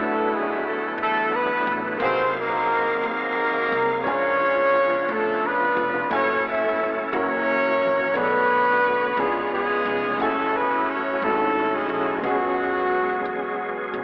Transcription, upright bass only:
Already playing: D2
0.98 E2
1.67 A1
2.00 C2
3.03 D#2
3.72 C2
4.07 C#2
5.09 D2
5.77 F1
6.11 F#1
7.13 F#1
7.82 A#1
8.15 B1
9.17 C#2
9.85 F1
10.20 F#1
11.22 G#1
11.89 B1
12.23 C#2
13.25 E2
13.93 E1

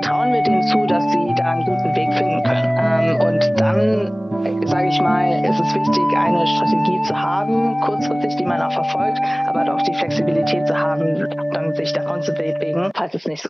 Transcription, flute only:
0.05 F#5
0.88 A5
1.27 G5
1.65 F#5
2.44 E5
3.18 D5
3.56 C#5
4.68 F#5
5.47 A5
5.86 B5
6.26 A5
7.09 G5
7.99 F#5
8.46 G5
10.07 D5

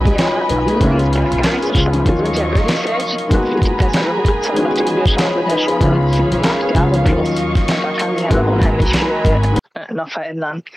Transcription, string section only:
Already playing: F#3 D#5 G#5 B5
0.81 F4 C#5
2.05 F#3 D#5 F5 C#6
3.31 G#4 G#5 A#5 B5
4.56 D#5 B5
5.81 G#4 C#5 F5
7.06 F#3 D#5 C#6
8.31 G#5 A#5 B5
9.55 D#5

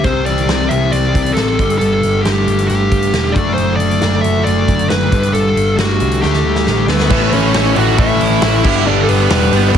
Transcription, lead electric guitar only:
0.04 C5
0.26 D5
0.69 E5
0.92 D5
1.33 A4
1.78 A4
2.22 G4
2.67 G4
3.32 D5
3.54 C5
3.76 D5
4.21 E5
4.44 D5
4.89 B4
5.33 A4
5.79 F#4
6.22 G4
6.89 B3 B4
7.34 C#4 C#5
7.77 F#4 F#5
7.99 E4 E5
8.87 D4 D5
9.00 A4
9.09 B3 B4

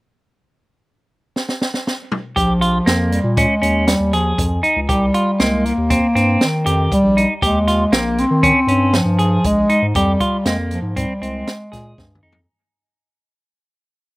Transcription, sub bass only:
2.37 A#1
2.87 F2
3.24 A#2
3.62 D#2
4.00 D#2
4.38 F2
4.76 C#2
4.89 C2
5.40 C2
5.78 D#2
6.15 G2
6.66 F2
7.03 A#1
7.42 D#2
7.92 A#1
8.31 D#3
8.67 G2
9.05 G2
9.44 A#1
9.82 G#2
9.95 F2
10.45 F2
10.82 G#2
11.21 C2
11.73 A#2
11.98 G2
12.23 F2

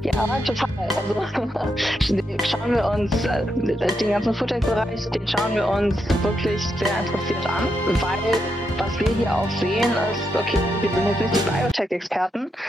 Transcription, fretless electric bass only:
Already playing: G1
0.13 G#1
2.01 G#1
2.75 G#1
3.12 A#1
4.24 A#1
4.98 A#1
5.72 G1
6.11 F1
7.95 F1
8.69 F1
9.06 G1
10.93 G1

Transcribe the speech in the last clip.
Ja, total. Also schauen wir uns äh, den ganzen Foodtech-Bereich, den schauen wir uns wirklich sehr interessiert an, weil was wir hier auch sehen ist, okay, wir sind jetzt nicht die Biotech-Experten,